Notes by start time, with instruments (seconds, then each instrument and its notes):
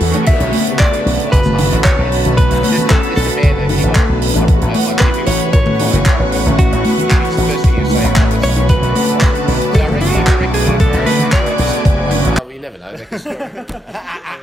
Already playing: clean electric guitar A4, string machine B4 F#5 C#6
0.00 slap bass E2, analog polysynth E3 A3 B3 C#4 F#4, open hi-hat
0.13 closed hi-hat, high bongo, high conga
0.26 analog polysynth D3 A3 B3 C#4 F#4, string machine B4 A5 B5, clean electric guitar E5, muted slap bass stroke, kick, closed hi-hat, crash
0.40 slap bass B1, closed hi-hat
0.52 open hi-hat, high conga
0.66 analog polysynth C#3 D3 A3 B3 F#4, closed hi-hat
0.79 clean electric guitar D5, kick, clap, closed hi-hat
0.93 closed hi-hat
1.05 slap bass B1, open hi-hat, high bongo
1.20 closed hi-hat
1.32 slap bass F#1, clean electric guitar B4, kick, closed hi-hat
1.46 high conga, low conga
1.58 analog polysynth D3 A3 B3 C#4 F#4, open hi-hat, high bongo, low conga
1.72 slap bass A1, closed hi-hat
1.84 clean electric guitar C#5, kick, clap, closed hi-hat
1.98 slap bass B1
2.12 open hi-hat
2.24 slap bass B1, analog polysynth D3 A3 B3 C#4 F#4, closed hi-hat, low conga
2.37 analog polysynth D3 A3 B3 C#4 F#4, clean electric guitar B4, kick, closed hi-hat
2.51 slap bass B1, closed hi-hat
2.63 open hi-hat, high conga
2.76 analog polysynth D3 A3 B3 C#4 F#4, closed hi-hat, low conga
2.90 clean electric guitar A4, kick, clap, closed hi-hat
3.03 closed hi-hat
3.16 slap bass B1, clean electric guitar A4, open hi-hat, high bongo
3.31 closed hi-hat
3.43 slap bass F#1, kick, closed hi-hat
3.68 analog polysynth D3 A3 B3 C#4 F#4, open hi-hat, high bongo
3.82 slap bass A1, closed hi-hat
3.95 kick, clap, closed hi-hat, high conga
4.09 slap bass B1
4.22 open hi-hat
4.34 slap bass A1, analog polysynth D3 A3 B3 C#4 F#4, closed hi-hat, high bongo
4.47 analog polysynth E3 A3 B3 C#4 F#4, string machine F#5 C#6, kick, closed hi-hat
4.61 slap bass A1, closed hi-hat
4.74 open hi-hat, high conga
4.87 analog polysynth E3 A3 B3 C#4 F#4, closed hi-hat
4.99 clean electric guitar B4, kick, clap, closed hi-hat
5.14 closed hi-hat
5.26 slap bass A1, clean electric guitar C#5, open hi-hat, high bongo
5.40 closed hi-hat
5.53 slap bass A2, clean electric guitar C#5, kick, closed hi-hat
5.66 high conga, low conga
5.79 analog polysynth E3 A3 B3 C#4 F#4, open hi-hat, high bongo, low conga
5.93 slap bass F#1, closed hi-hat
6.06 kick, clap, closed hi-hat
6.19 slap bass A1
6.32 open hi-hat
6.45 slap bass A1, analog polysynth E3 A3 B3 C#4 F#4, closed hi-hat, low conga
6.58 analog polysynth A3 B3 C#4 F#4, clean electric guitar F#4, kick, closed hi-hat
6.72 slap bass A1, closed hi-hat
6.84 open hi-hat, high conga
6.97 analog polysynth E3 A3 B3 C#4 F#4, closed hi-hat, low conga
7.11 kick, clap, closed hi-hat
7.25 closed hi-hat
7.37 slap bass A1, open hi-hat, high bongo
7.51 closed hi-hat
7.64 kick, closed hi-hat
7.77 slap bass C#2
7.89 analog polysynth E3 A3 B3 C#4 F#4, open hi-hat, high bongo, high conga
8.03 slap bass A1, closed hi-hat
8.16 kick, clap, closed hi-hat, high conga
8.31 closed hi-hat
8.43 slap bass B1, clean electric guitar C#5, open hi-hat
8.55 analog polysynth E3 A3 B3 C#4 F#4, closed hi-hat, high bongo
8.69 analog polysynth D3 A3 B3 C#4 F#4, clean electric guitar B4, string machine A5 D6, kick, closed hi-hat
8.82 slap bass B1, closed hi-hat
8.95 open hi-hat, high conga
9.08 analog polysynth D3 A3 B3 C#4 F#4, closed hi-hat
9.21 kick, clap, closed hi-hat
9.35 closed hi-hat
9.48 slap bass B1, open hi-hat, high bongo
9.62 closed hi-hat
9.74 slap bass F#1, clean electric guitar A4, kick, closed hi-hat
9.88 high conga, low conga
10.00 analog polysynth D3 A3 B3 C#4 F#4, clean electric guitar F#4, open hi-hat, high bongo, low conga
10.13 slap bass A1, closed hi-hat
10.27 kick, clap, closed hi-hat
10.40 slap bass B1
10.54 clean electric guitar G#4, open hi-hat
10.66 slap bass B1, analog polysynth D3 A3 B3 C#4 F#4, closed hi-hat, low conga
10.79 analog polysynth D3 A3 B3 C#4 F#4, clean electric guitar A4, string machine G#5, kick, closed hi-hat
10.93 slap bass B1, closed hi-hat
11.06 clean electric guitar B4, open hi-hat, high conga
11.18 analog polysynth C#3 D3 A3 B3 F#4, closed hi-hat, low conga
11.32 clean electric guitar D5, kick, clap, closed hi-hat
11.46 closed hi-hat
11.58 slap bass B1, open hi-hat, high bongo
11.73 closed hi-hat
11.85 slap bass F#1, kick, closed hi-hat
12.10 analog polysynth D3 A3 B3 C#4 F#4, open hi-hat, high bongo
12.25 slap bass A1, closed hi-hat